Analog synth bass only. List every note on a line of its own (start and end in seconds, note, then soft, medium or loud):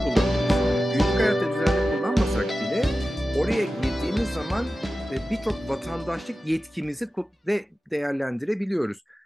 0.17 0.39 B1 loud
0.50 0.73 B1 loud
1.00 1.23 B1 loud
1.67 1.89 B1 loud
2.17 2.39 B1 loud
2.83 3.07 C2 loud
3.17 3.53 C2 loud
3.83 4.07 C2 medium
4.17 4.41 C2 loud
4.50 4.74 D2 medium
4.84 5.07 C2 loud
5.17 5.52 A1 medium
5.50 5.74 B1 loud
5.83 6.19 B1 medium
6.50 6.74 B1 medium
6.83 7.07 B1 medium
7.17 7.41 C2 medium
7.50 7.74 B1 medium
7.83 8.07 A1 medium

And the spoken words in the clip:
kullanıyoruz. Günlük hayatta düzenli kullanmasak bile oraya girdiğimiz zaman birçok vatandaşlık yetkimizi de değerlendirebiliyoruz.